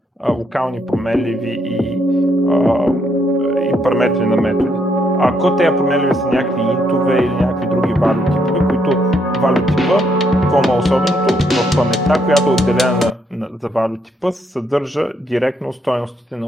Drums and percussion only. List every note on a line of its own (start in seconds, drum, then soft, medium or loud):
0.28 kick loud
0.93 kick loud
1.14 snare loud
1.79 kick medium
2.65 kick loud
2.87 snare loud
3.73 kick loud
4.38 kick loud
4.60 snare loud
5.24 kick medium
6.11 kick loud
6.32 snare loud
7.19 kick loud
7.19 closed hi-hat medium
7.40 closed hi-hat soft
7.40 high conga loud
7.62 closed hi-hat medium
7.83 kick loud
7.83 closed hi-hat soft
7.95 closed hi-hat soft
7.95 high conga medium
7.95 low conga medium
8.05 snare loud
8.05 closed hi-hat medium
8.26 closed hi-hat soft
8.26 low conga medium
8.48 closed hi-hat medium
8.60 high conga medium
8.70 kick medium
8.91 closed hi-hat medium
9.13 closed hi-hat medium
9.13 high conga medium
9.35 closed hi-hat medium
9.56 kick medium
9.56 closed hi-hat soft
9.68 closed hi-hat soft
9.68 high conga medium
9.68 low conga medium
9.78 snare loud
9.78 closed hi-hat medium
9.99 closed hi-hat soft
10.21 closed hi-hat medium
10.32 high conga medium
10.42 low conga medium
10.64 kick loud
10.64 closed hi-hat medium
10.85 closed hi-hat medium
10.85 high conga medium
11.07 closed hi-hat medium
11.29 kick loud
11.29 closed hi-hat medium
11.39 closed hi-hat soft
11.39 high conga medium
11.39 low conga medium
11.50 snare loud
11.50 closed hi-hat medium
11.72 closed hi-hat soft
11.72 low conga medium
11.93 closed hi-hat medium
12.06 high conga medium
12.15 kick medium
12.37 closed hi-hat medium
12.58 closed hi-hat medium
12.58 high conga medium
12.80 closed hi-hat medium
13.01 kick loud
13.01 closed hi-hat soft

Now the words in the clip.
локални променливи и и параметри на методите. А ако тези променливи са някакви интове или някакви други валю типове, които валю типа, какво му е особеното? В паметта, която е отделена на, на, за валю типа, се съдържа директно стоеностите на